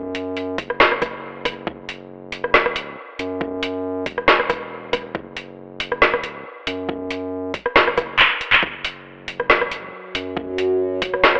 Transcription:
Already playing: sub bass F#2
0.15 closed hi-hat
0.37 closed hi-hat
0.58 sub bass F#1, kick, closed hi-hat
0.70 cross-stick
0.80 snare
0.92 cross-stick
1.02 kick, cross-stick, closed hi-hat
1.45 kick, cross-stick, closed hi-hat
1.67 sub bass F#1, kick
1.89 closed hi-hat
2.32 closed hi-hat
2.44 cross-stick
2.54 snare
2.66 cross-stick
2.76 closed hi-hat
3.19 sub bass F#2, closed hi-hat
3.41 kick
3.63 closed hi-hat
4.06 sub bass E1, kick, closed hi-hat
4.18 cross-stick
4.28 snare
4.40 cross-stick
4.50 kick, cross-stick, closed hi-hat
4.93 kick, cross-stick, closed hi-hat
5.15 sub bass F#1, kick
5.37 closed hi-hat
5.80 closed hi-hat
5.92 cross-stick
6.02 snare
6.14 cross-stick
6.24 closed hi-hat
6.67 sub bass F#2, closed hi-hat
6.89 kick
7.11 closed hi-hat
7.54 kick, closed hi-hat
7.66 cross-stick
7.76 sub bass F#1, snare
7.87 cross-stick
7.97 kick, cross-stick, closed hi-hat
8.19 clap
8.41 closed hi-hat
8.53 clap
8.63 sub bass F#1, synth drone F#3, kick
8.85 closed hi-hat
9.28 closed hi-hat
9.40 cross-stick
9.50 snare
9.61 cross-stick
9.71 closed hi-hat
10.15 sub bass F#2, closed hi-hat
10.37 kick
10.58 closed hi-hat
11.02 sub bass E1, kick, closed hi-hat
11.14 cross-stick
11.24 snare
11.35 cross-stick

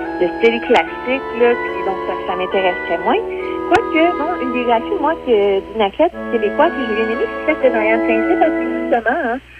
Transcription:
Already playing: bassoon C#2, french horn E4, clarinet F#4, flute A5
0.05 oboe G#5
0.67 oboe F#5
0.86 bassoon D2, french horn F4, clarinet F4, oboe A4, flute B5
1.47 oboe B4
1.68 oboe C#5
2.29 oboe D5
2.50 bassoon D#2, clarinet D#4, french horn F#4, oboe B4, flute A5
2.95 clarinet F#4
3.39 bassoon E2, clarinet E4, oboe G#4, flute B5
4.31 french horn E4
6.13 bassoon A2, french horn A3, clarinet C#5, oboe E5, flute C#6
6.63 french horn B3, oboe F#5
7.13 french horn C#4, oboe E5
7.61 clarinet E4, flute E5, oboe G#5
8.11 french horn C#4, oboe F#5
8.56 french horn B3, oboe E5

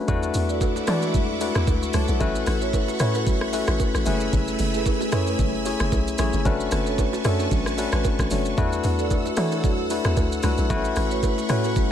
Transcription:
Already playing: tine electric piano A3 C#4 D4 F#4 B4 D5
0.08 log drum bass E2, tine electric piano A3 D4 E4 F#4 B4, string machine A4 E5 F#5 D6, kick, low conga, shaker
0.23 shaker
0.34 log drum bass E2, open hi-hat, shaker
0.49 marimba F#4 A4 D5, shaker
0.61 kick, high bongo, shaker
0.76 low bongo, shaker
0.87 log drum bass E3, tine electric piano G#3 D4 E4 F#4 D5, marimba F#4 A4 D5, cross-stick, open hi-hat, shaker
0.94 tine electric piano A3
1.02 high bongo, shaker
1.14 log drum bass E2, kick, low conga, shaker
1.40 tine electric piano A3 D4 E4 F#4 B4, open hi-hat, low bongo, shaker
1.55 log drum bass E2, cross-stick, shaker
1.67 log drum bass D2, kick, high bongo, shaker
1.82 tine electric piano E5 C#6, shaker
1.93 log drum bass C#2, tine electric piano C#5 A5, cross-stick, open hi-hat, low conga, shaker
2.08 log drum bass B1, tine electric piano A4 F#5, shaker
2.20 log drum bass A1, tine electric piano A3 C#4 E4 F#4 B4, string machine F#5 B5 C#6, kick, low conga, shaker
2.35 shaker
2.46 log drum bass A1, cross-stick, open hi-hat, shaker
2.61 marimba F#4 B4 C#5, shaker
2.73 kick, high bongo, shaker
2.88 low bongo, shaker
2.99 log drum bass A2, tine electric piano A3 C#4 E4 F#4 C#5, marimba F#4 B4 C#5, cross-stick, open hi-hat, shaker
3.15 high bongo, shaker
3.27 log drum bass A1, kick, low conga, shaker
3.41 cross-stick
3.53 tine electric piano A3 C#4 E4 F#4 B4, open hi-hat, low bongo, shaker
3.67 log drum bass A1, cross-stick, shaker
3.80 kick, high bongo, shaker
3.95 log drum bass A1, cross-stick, shaker
4.06 log drum bass F#1, tine electric piano A3 C#4 E4 G#4 B4, string machine A3 G#5 E6, open hi-hat, low conga, shaker
4.20 shaker
4.33 log drum bass F#1, kick, low conga, shaker
4.48 shaker
4.59 log drum bass F#1, open hi-hat, shaker
4.74 marimba E4 G#4 A4 B4, shaker
4.86 kick, high bongo, shaker
5.01 low bongo, shaker
5.12 log drum bass F#2, tine electric piano A3 C#4 E4 G#4 C#5, marimba E4 G#4 A4 B4, cross-stick, open hi-hat, shaker
5.27 high bongo, shaker
5.39 log drum bass F#1, kick, low conga, shaker
5.65 tine electric piano A3 C#4 E4 G#4 C#5, open hi-hat, low bongo, shaker
5.80 log drum bass F#1, cross-stick, shaker
5.92 log drum bass B1, kick, high bongo, shaker
6.08 shaker
6.18 log drum bass A1, tine electric piano A3 C#4 E4 G#4 C#5, cross-stick, open hi-hat, low conga, shaker
6.33 log drum bass F#1, shaker
6.45 log drum bass F#1, tine electric piano A3 C#4 D4 F#4 B4, string machine B4 A5 C#6, kick, low conga, shaker
6.60 shaker
6.71 log drum bass F#1, cross-stick, open hi-hat, shaker
6.86 marimba D4 A4 C#5, shaker
6.98 kick, high bongo, shaker
7.13 low bongo, shaker
7.24 log drum bass F#2, tine electric piano A3 C#4 D4 F#4 A4, marimba D4 A4 C#5, cross-stick, open hi-hat, shaker
7.39 high bongo, shaker
7.51 log drum bass A1, kick, low conga, shaker
7.66 cross-stick, shaker
7.77 tine electric piano A3 C#4 D4 F#4 B4, open hi-hat, low bongo, shaker
7.92 log drum bass A1, cross-stick, shaker
8.04 kick, high bongo, shaker
8.19 log drum bass A1, kick, cross-stick, shaker
8.31 log drum bass F#1, tine electric piano A3 C#4 D4 F#4 C#5, open hi-hat, low conga, shaker
8.45 shaker
8.57 log drum bass E2, tine electric piano A3 D4 E4 F#4 B4, string machine A4 F#5 E6, kick, low conga, shaker
8.72 shaker
8.84 log drum bass E2, open hi-hat, shaker
8.99 marimba F#4 A4 D5, shaker
9.11 kick, high bongo, shaker
9.26 low bongo, shaker
9.37 log drum bass E3, tine electric piano A3 D4 E4 F#4 C#5, marimba F#4 A4 D5, cross-stick, open hi-hat, shaker
9.52 high bongo, shaker
9.64 log drum bass E2, kick, low conga, shaker
9.90 tine electric piano A3 D4 E4 F#4 B4, open hi-hat, low bongo, shaker
10.04 log drum bass E2, cross-stick, shaker
10.17 log drum bass D2, kick, high bongo, shaker
10.32 shaker
10.43 log drum bass C#2, tine electric piano A3 D4 E4 F#4 B4, cross-stick, open hi-hat, low conga, shaker
10.57 log drum bass B1, shaker
10.69 log drum bass A1, tine electric piano A3 B3 E4 F#4 B4, string machine A3 B5 C#6, kick, low conga, shaker
10.76 tine electric piano C#4
10.85 shaker
10.96 log drum bass A1, cross-stick, open hi-hat, shaker
11.11 marimba F#4 B4 C#5, shaker
11.23 kick, high bongo, shaker
11.38 low bongo, shaker
11.49 log drum bass A2, tine electric piano A3 C#4 E4 F#4 B4, marimba F#4 B4 C#5, cross-stick, open hi-hat, shaker
11.64 high bongo, shaker
11.76 log drum bass A1, kick, low conga, shaker

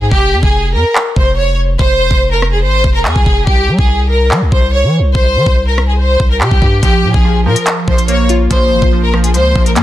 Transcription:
Already playing: 808-style bass G#2
0.11 808-style bass F1, violin section G4, kick
0.32 808-style bass F2
0.43 808-style bass F1, violin section G#4, kick
0.74 808-style bass F2, violin section A#4
0.95 clap
1.16 808-style bass F1, violin section C5, kick
1.37 violin section C#5
1.79 808-style bass F1, violin section C5, kick
2.00 808-style bass E1
2.11 808-style bass F1, kick
2.32 violin section A#4
2.42 cross-stick
2.53 violin section G#4
2.63 808-style bass G#1, violin section C5
2.84 808-style bass F1, kick
2.95 violin section A#4
3.05 808-style bass F2, violin section G#4, clap
3.16 808-style bass C2, kick
3.26 808-style bass F1, kick
3.47 808-style bass C2, violin section G4, kick
3.68 808-style bass G3
3.79 808-style bass C2, violin section G#4, kick
4.10 violin section A#4
4.31 808-style bass G3, clap
4.42 808-style bass C2
4.52 808-style bass C2, violin section C5, kick
4.73 violin section C#5
4.84 808-style bass E3
4.99 808-style bass C2
5.15 808-style bass C2, violin section C5, kick
5.36 808-style bass E3
5.46 808-style bass C2, kick
5.67 violin section A#4
5.78 cross-stick
5.88 violin section G#4
5.99 violin section C5
6.20 808-style bass C2, kick
6.30 violin section A#4
6.41 808-style bass C3, violin section G4, clap
6.51 808-style bass C2, kick
6.62 808-style bass G2, kick
6.83 808-style bass A#1, synth keys F3, violin section G4, kick, closed hi-hat
7.04 808-style bass A#2
7.14 808-style bass A#1, violin section G#4, kick
7.25 synth keys F3
7.46 808-style bass A#2, synth keys F3, violin section A#4
7.56 closed hi-hat
7.66 synth keys F3, clap, closed hi-hat
7.88 808-style bass A#1, synth keys F3, violin section C5, kick
7.98 closed hi-hat
8.08 synth keys A#3, violin section C#5, closed hi-hat
8.29 synth keys F4, closed hi-hat
8.51 808-style bass A#1, synth keys F3, violin section C5, kick, closed hi-hat
8.72 808-style bass G#1
8.82 808-style bass A#1, kick
8.93 synth keys F3
9.03 violin section A#4
9.14 synth keys F3, cross-stick
9.24 violin section G#4, closed hi-hat
9.34 808-style bass C#2, synth keys F3, violin section C5, closed hi-hat
9.55 808-style bass A#1, synth keys F3, kick
9.66 violin section A#4, closed hi-hat
9.76 808-style bass A#2, synth keys A#3, violin section G#4, clap, closed hi-hat

